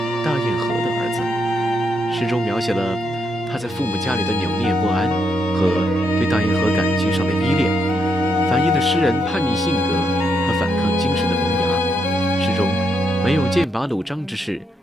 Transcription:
Already playing: A#2 F4 D5 A#5
0.70 F5
1.18 G5
2.18 F5
3.67 F#2 D#4 A#4 G#5
4.64 F#5
5.11 C#5
5.67 D#5
5.76 C#5
5.87 B4
5.95 C#5
6.03 D#5
6.50 A#4
7.43 F5
7.88 F#5
9.27 F2 C#4 B4 G#5
10.20 A#5
10.66 G#3 G#5
11.12 A#3
11.58 B3
12.03 F#2 C#4 C#5
12.48 A#3
12.93 B3
13.38 C#4 C#5

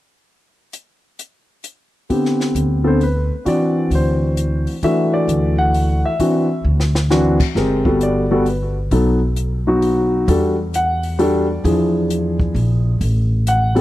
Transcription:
0.73 closed hi-hat
1.19 closed hi-hat
1.64 closed hi-hat
2.09 D3 B3 C4 G4, kick, open hi-hat
2.25 snare
2.40 snare
2.55 D2, closed hi-hat
2.84 D3 B3 C4 A4 C5
3.01 B4, open hi-hat
3.45 E3 C4 D4 F#4 D5, kick, open hi-hat
3.91 D2, open hi-hat
3.95 C5
4.37 closed hi-hat
4.67 open hi-hat
4.83 E3 A3 D4 F#4 E5, kick, open hi-hat
5.14 D5
5.28 D2, closed hi-hat
5.58 F#5
5.74 open hi-hat
6.06 E5
6.20 E3 C4 D4 F#4, kick, open hi-hat
6.65 D2
6.80 snare
6.95 snare
7.10 E3 C4 D4 F#4, snare
7.40 kick, crash
7.55 G1 G#3 C4 G4 A#4, kick, snare
7.85 G3 B3 F#4 A4, kick
8.01 D5, closed hi-hat
8.31 G3 B3 F#4 A4
8.46 B4, open hi-hat
8.91 B1 F#3 B3 D#4 A4, kick, open hi-hat
9.36 closed hi-hat
9.67 F#3 B3 D#4 F#4
9.82 open hi-hat
10.28 E2 G3 D4 F#4 A4, kick, open hi-hat
10.74 F#5, closed hi-hat
11.03 open hi-hat
11.19 G3 D4 F#4 A4 D5, open hi-hat
11.64 E2 F3 D4 E4 G#4, kick, open hi-hat
12.10 closed hi-hat
12.40 kick
12.55 A#1, open hi-hat
13.01 A1, kick, open hi-hat
13.47 F#5, closed hi-hat
13.75 G3 B3 C4 A4, open hi-hat

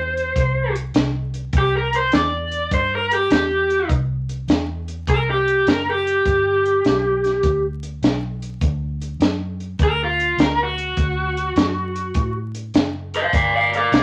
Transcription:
Already playing: E2 C5
0.17 closed hi-hat
0.36 C2, kick, closed hi-hat
0.75 closed hi-hat
0.94 C2, snare, closed hi-hat
1.34 closed hi-hat
1.53 C2, kick, closed hi-hat
1.58 G4
1.77 A#4
1.93 C5, closed hi-hat
2.12 E2 D5, snare, closed hi-hat
2.51 closed hi-hat
2.71 G2 C5, kick, closed hi-hat
2.95 A#4
3.11 G4, closed hi-hat
3.30 E2 G4, snare, closed hi-hat
3.70 closed hi-hat
3.89 C2, kick, closed hi-hat
4.29 closed hi-hat
4.48 E2, snare, closed hi-hat
4.88 closed hi-hat
5.07 C2 A#4, kick, closed hi-hat
5.30 G4
5.48 closed hi-hat
5.67 F#1 A#4, snare, closed hi-hat
5.90 G4
6.07 closed hi-hat
6.25 G1, kick, closed hi-hat
6.66 closed hi-hat
6.85 B1, snare, closed hi-hat
7.24 snare, closed hi-hat
7.43 D2, kick, closed hi-hat
7.83 closed hi-hat
8.02 B1, snare, closed hi-hat
8.42 closed hi-hat
8.61 D2, kick, closed hi-hat
9.02 closed hi-hat
9.20 F#2, snare, closed hi-hat
9.60 closed hi-hat
9.79 D2, kick, closed hi-hat
9.83 A#4
10.04 F4
10.20 closed hi-hat
10.37 D2, snare, closed hi-hat
10.42 A#4
10.63 F#4
10.78 closed hi-hat
10.97 D2, kick, closed hi-hat
11.37 closed hi-hat
11.56 F#2, snare, closed hi-hat
11.96 closed hi-hat
12.14 A2, kick, closed hi-hat
12.55 closed hi-hat
12.74 F#1, snare, closed hi-hat
13.14 C5 F5, closed hi-hat
13.33 G1 D5 F5, kick, closed hi-hat
13.55 D5 F5
13.74 A#4 D5, closed hi-hat
13.92 B1 A#4 D5, snare, closed hi-hat

